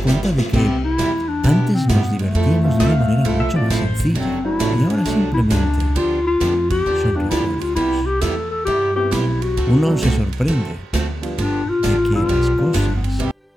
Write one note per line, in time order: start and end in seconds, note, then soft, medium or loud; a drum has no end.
0.00 0.35 G1 medium
0.07 0.19 C3 medium
0.07 0.19 G3 medium
0.07 0.19 B3 medium
0.07 0.20 E4 medium
0.07 0.20 G4 medium
0.07 snare medium
0.07 hi-hat pedal medium
0.23 snare medium
0.38 snare loud
0.53 0.97 C2 medium
0.53 0.76 C3 medium
0.53 1.22 G3 medium
0.53 0.76 G3 medium
0.53 1.22 B3 soft
0.53 0.76 B3 medium
0.53 1.23 C4 soft
0.53 0.81 C4 medium
0.53 0.76 E4 medium
0.53 1.23 E4 medium
0.53 1.23 G4 medium
0.53 0.76 G4 medium
0.53 kick medium
0.53 crash medium
0.84 1.30 E4 loud
0.98 1.43 E2 medium
0.98 1.10 C3 medium
0.98 1.10 G3 medium
0.98 1.10 B3 medium
0.98 1.11 E4 medium
0.98 1.11 G4 medium
0.98 kick soft
0.98 snare medium
0.98 hi-hat pedal medium
0.98 ride medium
1.28 1.73 D4 loud
1.44 1.88 B2 medium
1.44 1.66 C3 medium
1.44 1.66 G3 medium
1.44 1.66 B3 medium
1.44 1.66 E4 medium
1.44 1.67 G4 medium
1.44 kick soft
1.44 ride medium
1.74 1.90 C4 loud
1.89 2.33 G2 medium
1.89 2.01 C3 medium
1.89 2.01 G3 medium
1.89 2.18 B3 medium
1.89 2.01 B3 medium
1.89 2.01 E4 medium
1.89 2.01 G4 medium
1.89 kick soft
1.89 snare medium
1.89 hi-hat pedal medium
1.89 ride medium
2.19 3.96 A3 medium
2.19 ride soft
2.34 2.78 F2 medium
2.34 2.57 F3 medium
2.34 2.57 A3 medium
2.34 2.57 C4 medium
2.34 2.57 E4 medium
2.34 2.57 A4 medium
2.34 kick soft
2.34 ride medium
2.64 2.78 F3 medium
2.64 2.78 A3 medium
2.64 2.78 C4 medium
2.64 2.78 E4 medium
2.64 2.78 F4 medium
2.80 3.23 D2 medium
2.80 2.91 F3 medium
2.80 2.91 A3 medium
2.80 2.92 C4 medium
2.80 2.92 E4 medium
2.80 2.92 A4 medium
2.80 3.38 F5 medium
2.80 kick soft
2.80 snare medium
2.80 hi-hat pedal medium
2.80 ride medium
3.25 3.52 C2 medium
3.25 3.47 F3 medium
3.25 3.47 A3 medium
3.25 3.47 C4 medium
3.25 3.47 E4 medium
3.25 3.48 A4 medium
3.25 kick soft
3.25 ride medium
3.40 3.54 E5 medium
3.54 3.68 F3 medium
3.54 3.68 A3 medium
3.54 3.68 C4 medium
3.54 3.68 E4 medium
3.54 3.69 F4 medium
3.54 3.70 D5 medium
3.70 4.14 A1 loud
3.70 3.82 F3 medium
3.70 3.82 A3 medium
3.70 3.82 C4 medium
3.70 3.82 E4 medium
3.70 3.82 A4 medium
3.70 4.06 C5 medium
3.70 kick soft
3.70 snare medium
3.70 hi-hat pedal medium
3.70 ride medium
4.00 kick soft
4.00 ride soft
4.15 4.59 F#1 medium
4.15 4.37 C3 medium
4.15 4.37 F#3 medium
4.15 4.37 A3 medium
4.15 4.43 C4 medium
4.15 4.38 D4 medium
4.15 4.38 F#4 medium
4.15 kick soft
4.15 ride medium
4.44 5.02 F#3 medium
4.44 5.02 A3 medium
4.44 5.02 C4 medium
4.44 5.02 D4 medium
4.44 4.87 E4 loud
4.44 5.03 F#4 medium
4.59 4.88 A1 loud
4.59 4.71 C3 medium
4.59 4.72 F#3 medium
4.59 4.72 A3 medium
4.59 4.72 D4 medium
4.59 4.72 F#4 medium
4.59 kick soft
4.59 snare medium
4.59 hi-hat pedal medium
4.59 ride medium
4.89 5.32 D4 medium
4.89 muted upright bass stroke soft
4.89 ride medium
5.05 5.49 C2 medium
5.05 5.28 C3 medium
5.05 5.28 F#3 medium
5.05 5.28 A3 medium
5.05 5.28 D4 medium
5.05 5.28 F#4 medium
5.05 kick soft
5.05 ride medium
5.34 5.41 E4 medium
5.50 5.94 C#2 loud
5.50 5.62 C3 medium
5.50 5.62 F#3 medium
5.50 5.63 A3 medium
5.50 5.98 D4 medium
5.50 5.63 D4 medium
5.50 5.63 F#4 medium
5.50 kick soft
5.50 snare medium
5.50 hi-hat pedal medium
5.50 ride medium
5.80 ride medium
5.95 6.40 D2 medium
5.95 6.18 D3 medium
5.95 6.18 F3 medium
5.95 6.18 B3 medium
5.95 6.18 D4 medium
5.95 6.26 F4 loud
5.95 6.18 G4 medium
5.95 kick soft
5.95 ride medium
6.27 6.68 F4 loud
6.40 6.85 F2 medium
6.40 6.52 D3 medium
6.40 6.53 F3 medium
6.40 6.53 B3 medium
6.40 6.53 D4 medium
6.40 6.53 G4 medium
6.40 kick soft
6.40 snare medium
6.40 hi-hat pedal medium
6.40 ride medium
6.70 7.17 G4 loud
6.70 kick medium
6.70 ride medium
6.86 7.30 E2 medium
6.86 7.08 D3 medium
6.86 7.08 F3 medium
6.86 7.09 B3 medium
6.86 7.09 D4 medium
6.86 7.09 G4 medium
6.86 kick soft
7.15 7.73 G3 medium
7.15 7.73 B3 medium
7.15 7.29 D4 medium
7.15 7.74 D4 medium
7.15 7.74 F4 medium
7.15 7.74 G4 medium
7.30 7.75 D2 medium
7.30 7.43 D3 medium
7.30 7.43 F3 medium
7.30 7.43 B3 medium
7.30 7.43 D4 medium
7.30 7.62 E4 medium
7.30 7.43 G4 medium
7.30 kick soft
7.30 snare medium
7.30 hi-hat pedal medium
7.30 ride medium
7.61 7.75 F4 medium
7.61 ride medium
7.75 8.20 C2 medium
7.75 7.99 C3 medium
7.75 7.99 G3 medium
7.75 7.99 B3 medium
7.75 8.07 E4 loud
7.75 7.99 E4 medium
7.75 7.99 G4 medium
7.75 kick soft
7.75 ride medium
8.06 8.22 G4 loud
8.21 8.66 E2 medium
8.21 8.34 C3 medium
8.21 8.34 G3 medium
8.21 8.34 B3 medium
8.21 8.34 E4 medium
8.21 8.34 G4 loud
8.21 8.50 A4 medium
8.21 kick soft
8.21 snare medium
8.21 hi-hat pedal medium
8.21 ride medium
8.51 8.64 A4 loud
8.65 9.11 G2 medium
8.65 8.89 C3 medium
8.65 8.89 G3 medium
8.65 8.89 B3 medium
8.65 8.90 E4 medium
8.65 8.93 G4 loud
8.65 8.90 G4 medium
8.65 kick soft
8.65 ride medium
8.96 9.54 G3 medium
8.96 9.54 B3 medium
8.96 9.54 C4 medium
8.96 9.55 E4 medium
8.96 9.14 G4 loud
8.96 9.55 G4 medium
9.11 9.56 B1 loud
9.11 9.24 C3 medium
9.11 9.24 G3 medium
9.11 9.24 B3 medium
9.11 9.24 E4 medium
9.11 9.44 E4 medium
9.11 9.24 G4 medium
9.11 kick soft
9.11 snare medium
9.11 hi-hat pedal medium
9.11 ride medium
9.42 9.87 F#4 medium
9.42 ride medium
9.57 10.01 D2 medium
9.57 9.80 D3 medium
9.57 9.80 A3 medium
9.57 9.80 C4 medium
9.57 9.80 F#4 medium
9.57 9.80 A4 medium
9.57 kick soft
9.57 ride medium
9.86 10.00 F#3 medium
9.86 10.01 A3 medium
9.86 10.01 C4 medium
9.86 10.01 D4 medium
9.86 10.01 F#4 medium
10.02 10.47 C2 medium
10.02 10.14 D3 medium
10.02 10.14 A3 medium
10.02 10.15 C4 medium
10.02 10.15 F#4 medium
10.02 10.15 A4 medium
10.02 kick soft
10.02 snare medium
10.02 hi-hat pedal medium
10.02 ride medium
10.33 ride medium
10.48 10.76 E2 medium
10.48 10.70 D3 medium
10.48 10.70 A3 medium
10.48 10.71 C4 medium
10.48 10.71 F#4 medium
10.48 10.71 A4 medium
10.48 kick soft
10.48 ride medium
10.77 muted upright bass stroke soft
10.93 11.37 D2 loud
10.93 11.05 D3 medium
10.93 11.05 A3 medium
10.93 11.06 C4 medium
10.93 11.06 F#4 medium
10.93 11.06 A4 medium
10.93 kick soft
10.93 snare medium
10.93 hi-hat pedal medium
10.93 ride medium
11.22 11.36 F3 medium
11.22 11.37 G3 medium
11.22 11.37 B3 medium
11.22 11.37 D4 medium
11.22 11.37 F4 medium
11.22 ride medium
11.38 11.66 G1 medium
11.38 11.61 D3 medium
11.38 11.61 F3 medium
11.38 11.61 B3 medium
11.38 11.61 D4 medium
11.38 11.70 D4 loud
11.38 11.61 G4 medium
11.38 kick soft
11.38 ride medium
11.68 12.14 F4 loud
11.68 muted upright bass stroke soft
11.83 12.28 A1 medium
11.83 11.95 D3 medium
11.83 11.95 F3 medium
11.83 11.96 B3 medium
11.83 11.96 D4 medium
11.83 11.96 G4 medium
11.83 kick soft
11.83 snare medium
11.83 hi-hat pedal medium
11.83 ride medium
12.13 12.27 F3 medium
12.13 12.27 G3 medium
12.13 12.27 B3 medium
12.13 12.28 D4 medium
12.13 12.28 F4 medium
12.13 12.76 F4 loud
12.28 12.57 B1 medium
12.28 12.51 D3 medium
12.28 12.51 F3 medium
12.28 12.51 B3 medium
12.28 12.52 D4 medium
12.28 12.52 G4 medium
12.28 kick soft
12.28 ride medium
12.58 12.73 F3 medium
12.58 12.73 G3 medium
12.58 12.73 B3 medium
12.58 12.73 D4 medium
12.58 12.73 F4 medium
12.73 13.18 G1 loud
12.73 12.86 D3 medium
12.73 12.86 F3 medium
12.73 12.86 B3 medium
12.73 12.86 D4 medium
12.73 12.94 D4 medium
12.73 12.86 G4 medium
12.73 kick soft
12.73 snare medium
12.73 hi-hat pedal medium
12.73 ride medium
12.95 13.06 B3 medium
13.04 13.31 C4 medium
13.04 ride soft
13.19 13.31 C2 medium
13.19 13.31 C3 medium
13.19 13.31 E3 medium
13.19 13.31 G3 medium
13.19 13.31 B3 medium
13.19 13.31 C4 medium
13.19 13.31 E4 medium
13.19 13.31 G4 medium
13.19 13.31 B4 medium
13.19 kick soft
13.19 ride medium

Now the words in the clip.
cuenta de que antes nos divertíamos de una manera mucho más sencilla y ahora simplemente son recuerdos. Uno se sorprende de que las cosas